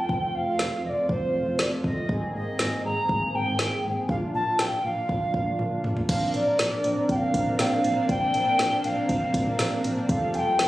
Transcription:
Already playing: A3 C4 F4 G5
0.09 F1, kick
0.34 F1 F5
0.59 F1, snare
0.84 F1 D#5
0.88 D5
1.09 F1 C5, kick
1.34 F1
1.47 F1
1.59 F1 D5, snare
1.84 F1 D#5, kick
2.09 G#1 A#3 C4 G#4, kick
2.34 G#1 D#5
2.59 G#1, snare
2.84 G#1 A#5
3.09 G#1, kick
3.34 G#1 G5
3.47 G#1
3.59 G#1, snare
3.84 G#1
4.09 A#1 A#3 D4 F4 F5, kick
4.34 A#1 A5
4.59 A#1 G5, snare
4.84 A#1 F5
5.09 A#1, kick
5.34 A#1, kick
5.47 A#1
5.59 A#1, high tom
5.84 A#1, mid tom
5.97 floor tom
6.09 A#1 A#3 C4 D4 A#4 F5, kick, closed hi-hat, crash
6.34 A#1 D5, closed hi-hat
6.59 A#1, snare, closed hi-hat
6.84 A#1, closed hi-hat
7.09 A#1 G5, kick, closed hi-hat
7.15 F5
7.34 A#1, kick, closed hi-hat
7.47 A#1
7.59 A#1 G5, snare, closed hi-hat
7.64 F5
7.84 A#1, closed hi-hat
8.09 A#1 G5, kick, closed hi-hat
8.34 A#1, closed hi-hat
8.59 A#1, snare, closed hi-hat
8.84 A#1 F5, closed hi-hat
9.09 A#1, kick, closed hi-hat
9.34 A#1, kick, closed hi-hat
9.47 A#1
9.59 A#1, snare, closed hi-hat
9.84 A#1, closed hi-hat
10.09 F1 G3 A3 F4 G4 A4 F5, kick, closed hi-hat
10.34 F1 G5 G#5, closed hi-hat
10.59 F1, snare, closed hi-hat

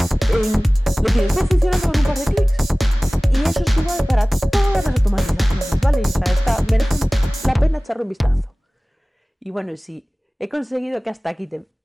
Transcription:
0.11 D#1, closed hi-hat
0.22 kick, snare, closed hi-hat, high bongo
0.32 F1, closed hi-hat
0.43 open hi-hat
0.54 F1, closed hi-hat
0.65 kick, closed hi-hat
0.76 closed hi-hat
0.86 F1, open hi-hat, high bongo
0.97 D#1, closed hi-hat
1.08 kick, snare, closed hi-hat
1.19 closed hi-hat, high bongo
1.29 F1, open hi-hat
1.40 F1, closed hi-hat
1.51 kick, closed hi-hat
1.62 closed hi-hat, high bongo
1.73 F1, snare, open hi-hat
1.83 F1, closed hi-hat
1.94 kick, snare, closed hi-hat
2.05 F1, closed hi-hat, high bongo
2.16 open hi-hat
2.27 F1, closed hi-hat
2.37 kick, closed hi-hat, high bongo
2.48 closed hi-hat
2.59 D#1, open hi-hat
2.70 F1, closed hi-hat
2.81 kick, snare, closed hi-hat, high bongo
2.91 closed hi-hat
3.02 F1, open hi-hat
3.13 F1, closed hi-hat
3.24 kick, closed hi-hat, high bongo
3.35 snare, closed hi-hat
3.45 F2, open hi-hat
3.56 D#1, closed hi-hat, high bongo
3.67 kick, snare, closed hi-hat
3.78 F1, closed hi-hat
3.88 open hi-hat
3.99 F1, closed hi-hat, high bongo
4.10 kick, closed hi-hat
4.21 closed hi-hat
4.32 F1, open hi-hat
4.42 D#1, closed hi-hat, high bongo
4.53 kick, snare, closed hi-hat
4.64 closed hi-hat
4.75 F1, open hi-hat, high bongo
4.86 F1, closed hi-hat
4.96 kick, closed hi-hat
5.07 closed hi-hat
5.18 F1, snare, open hi-hat, high bongo
5.29 F1, closed hi-hat
5.40 kick, snare, closed hi-hat
5.50 F1, closed hi-hat
5.61 open hi-hat, high bongo
5.72 F1, closed hi-hat
5.83 kick, closed hi-hat
5.93 closed hi-hat, high bongo
6.04 D#1, open hi-hat
6.15 F1, closed hi-hat
6.26 kick, snare, closed hi-hat
6.37 closed hi-hat, high bongo
6.47 F1, open hi-hat
6.58 F1, closed hi-hat
6.69 kick, closed hi-hat
6.80 snare, closed hi-hat, high bongo
6.91 F1, open hi-hat
7.01 F1, closed hi-hat
7.12 kick, snare, closed hi-hat, high bongo
7.23 F1, closed hi-hat
7.34 open hi-hat
7.45 F1, closed hi-hat
7.55 F1, kick
8.20 F1, kick

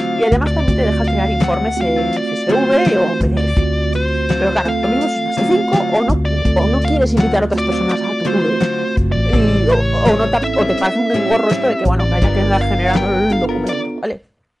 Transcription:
Already playing: D3 F#3 A3 C4 F4 F#4 F5
0.32 D2, kick, closed hi-hat
0.47 D5
0.67 D2 A3 C4 F4 F#4, kick, closed hi-hat
1.04 F5, closed hi-hat
1.40 D3 F#3 C4 F4 F#5, snare, closed hi-hat
1.76 A3 C4 F4 F#4, closed hi-hat
1.81 F5
1.96 F#3 C4 F4
2.13 D5, closed hi-hat
2.48 D3 F#3 A3 C4 F4 F#4, closed hi-hat
2.53 C5
2.85 D3 F#3 C4 F4, snare, closed hi-hat
3.20 D2, kick, closed hi-hat
3.37 D5
3.57 D2 A3 C4 F4 F#4, kick, closed hi-hat
3.93 C5, closed hi-hat
4.29 D3 F#3 C4 F4, snare, closed hi-hat
4.65 A3 C4 F4 A4 F5, closed hi-hat
4.83 F#3 C4 F4
5.01 closed hi-hat
5.37 D3 F#3 A3 C4 F4 F#4, closed hi-hat
5.73 D3 F#3 C4 F4, snare, closed hi-hat
6.09 D2, kick, closed hi-hat
6.25 D5
6.45 D2 A3 C4 F4 A4, kick, closed hi-hat
6.82 F5, closed hi-hat
7.17 D3 F#3 C4 F4 F#5, snare, closed hi-hat
7.53 A3 C4 F4 F#4, closed hi-hat
7.58 D5
7.72 F#3 C4 F4
7.89 D5, closed hi-hat
8.25 D3 F#3 A3 C4 F4 F#4 C5, closed hi-hat
8.60 D3 F#3 C4 F4, snare, closed hi-hat
8.97 F#1, kick, closed hi-hat
9.12 A1 D5
9.33 A1 A2 C#3 G3 A3 C4 C#4 E4 G4, kick, closed hi-hat
9.69 C#5, closed hi-hat
10.05 A2 G3 C4 C#4, snare, closed hi-hat
10.42 C4 C#4 E4 A4 E5, closed hi-hat
10.60 G3 C4 C#4
10.78 closed hi-hat
11.13 A2 G3 C4 C#4 E4 G4, closed hi-hat
11.50 A2 G3 C4 C#4, snare, closed hi-hat
11.85 A1, kick, closed hi-hat
12.00 D5
12.22 G1 G3 B3 D4 F4 A#4, kick, closed hi-hat
12.58 F5, closed hi-hat
12.93 G3 B3 F4 A#4 G5, snare, closed hi-hat
13.30 B3 D4 F4 A4 F5, closed hi-hat
13.49 B3 F4 A#4
13.67 D5, closed hi-hat

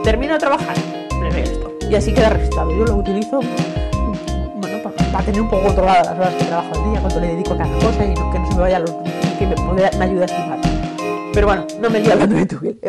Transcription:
Already playing: F3 D#4 G#4 F5
0.04 F1 D#5, kick, closed hi-hat
0.23 F4
0.40 closed hi-hat
0.59 F3 D#4 F4 A#4, snare
0.75 snare, closed hi-hat
0.94 G#4
1.10 C2 C5, closed hi-hat
1.31 snare
1.46 F1 F4 A#4, closed hi-hat
1.81 C2 F#4 G#4, closed hi-hat
2.00 D#4 A#4, kick
2.16 F5, snare, closed hi-hat
2.35 kick
2.52 A#4 C5, closed hi-hat
2.70 C5
2.87 F1 F5, kick, closed hi-hat
3.06 F4
3.22 closed hi-hat
3.41 F3 D#4 F4 C5, snare
3.57 D#5, snare, closed hi-hat
3.76 G#4, kick
3.93 C2 C5, kick, closed hi-hat
4.13 snare
4.27 C2 F4, closed hi-hat
4.63 D#4 F#4 A#4, closed hi-hat
4.98 C2 F5, snare, closed hi-hat
5.18 C2, snare
5.34 F1 C5, closed hi-hat
5.53 F3 C4 D#4 G#4 C5
5.69 F1 D#4 G#4 D#5 F5, kick, closed hi-hat
5.88 F4
6.04 closed hi-hat
6.23 F3 C4 D#4 F4 G#4, snare
6.39 F#5, snare, closed hi-hat
6.58 G#4
6.74 C2 C5 G#5, closed hi-hat
6.95 snare
7.10 F1 F4, closed hi-hat
7.45 C2 F4, closed hi-hat
7.64 F3 C4 D#4 G#4, kick
7.80 F5, snare, closed hi-hat
7.99 kick
8.16 C5 G#5, closed hi-hat
8.35 C5
8.51 F1 F#5, kick, closed hi-hat
8.71 F4
8.87 F5, closed hi-hat
9.06 F3 C4 D#4 F4 A#4, snare
9.22 snare, closed hi-hat
9.41 G#4, kick
9.57 C2 C5 D#5, kick, closed hi-hat
9.78 snare
9.92 C2 F4, closed hi-hat
10.28 F3 C4 D#4 F4, closed hi-hat
10.63 F1 F5, snare, closed hi-hat
10.83 snare
10.98 F3 D#4 G#4 C5, closed hi-hat
11.17 C5
11.34 F1 D#5, kick, closed hi-hat
11.53 F4
11.69 closed hi-hat
11.88 F3 D#4 F4 A#4, snare
12.04 snare, closed hi-hat

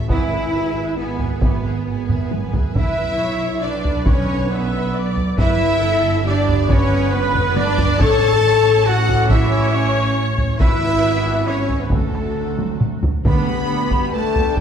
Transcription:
Already playing: E5
0.07 G#1 E3 B3 E4 G#4 B4, taiko
0.12 G#5
0.30 G#4 B4 E5
0.53 G#1 G#4 B4 G#5
0.74 G#4 B4 E5
0.96 G#1 B3 G#4 B4 G#5
1.20 G#4 B4 E5, taiko low
1.41 G#1 E3 B3 G#4 B4 G#5, taiko
1.65 G#4 B4 E5
1.85 G#1 G#4 B4 G#5
2.07 G#4 B4, taiko low-mid
2.11 E5
2.29 G#1 G#4 B4, taiko high
2.33 G#5
2.52 G#4 B4 E5, taiko low
2.73 B1 D3 B3 E4 B4 E5, taiko
3.19 C#5
3.61 D4 B4 D5
3.85 taiko low
4.05 C#4 C#5, taiko
4.49 B3 B4 E5
4.96 D5
5.16 taiko low
5.38 G1 D3 B3 E4 B4 E5, taiko
5.82 A4
6.25 D4 G4 D5
6.47 taiko low
6.69 C#4 B4 C#5, taiko
7.12 B3 B4
7.35 taiko low-mid
7.56 D4 D5, taiko high
7.60 D4
7.79 taiko low
7.99 A1 E3 C#4 A4 C#5 A5, taiko
8.44 C#5
8.86 F#4 A4 F#5
9.09 taiko low
9.29 E4 C#5 E5, taiko
9.72 C#4 C#5
10.38 taiko low
10.58 G#1 E3 B3 E4 B4 E5, taiko
11.46 C#4 E4 C#5
11.69 taiko low
11.80 B3 B4
11.90 D2 F#3 A3 C4 F#4 A4, taiko
11.95 A4
12.14 taiko rim
12.59 taiko high
12.81 taiko mid
13.03 taiko low
13.25 D2 D3 B3 D4 B4 G5 B5, taiko
13.48 G3 B3
13.70 B3 D4
13.91 G3 B3, taiko
14.13 A3 B3 D4 A4 A5
14.36 G3 B3, taiko low
14.56 G3 G4 G5, taiko

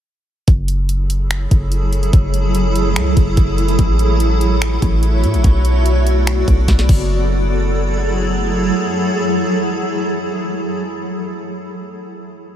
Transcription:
0.48 F#1 F#3 E4 G#4 A4, kick, closed hi-hat
0.68 closed hi-hat
0.89 closed hi-hat
1.10 closed hi-hat
1.31 finger snap, closed hi-hat
1.51 F#1, kick, closed hi-hat
1.72 closed hi-hat
1.93 closed hi-hat
2.03 closed hi-hat
2.13 F#1, kick, closed hi-hat
2.34 closed hi-hat
2.55 closed hi-hat
2.76 closed hi-hat
2.96 C#2, finger snap, closed hi-hat
3.17 F#1, kick, closed hi-hat
3.37 F#1, kick, closed hi-hat
3.58 closed hi-hat
3.68 closed hi-hat
3.79 A1 A3 F#4 C#5, kick, closed hi-hat
3.99 closed hi-hat
4.20 closed hi-hat
4.41 closed hi-hat
4.62 finger snap, closed hi-hat
4.82 A1, kick, closed hi-hat
5.03 closed hi-hat
5.24 A2, closed hi-hat
5.34 A1, closed hi-hat
5.44 B1 B3 A4 D5, kick, closed hi-hat
5.65 closed hi-hat
5.86 closed hi-hat
6.07 closed hi-hat
6.27 finger snap, closed hi-hat
6.48 B1, kick, closed hi-hat
6.68 B1, kick, snare, closed hi-hat
6.79 snare
6.89 F#1 F#3 E4 G#4 A4, kick, crash

